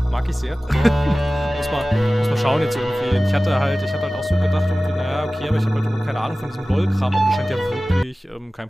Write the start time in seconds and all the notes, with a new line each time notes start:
Already playing: B1 A3 B3 D#4 F#4
0.71 D2 A4
0.75 D5
1.15 A4 D5
1.54 A4 D5
1.91 A2 F#4
1.96 B4
2.36 F#4 B4
2.75 F#4 B4
3.11 G2
3.15 D#5
4.30 F#2 D#3 B3 F#4 A4
5.50 A2
6.70 G2
7.14 A5
7.33 D#5
7.53 B4
7.73 A4
7.90 F#2 B4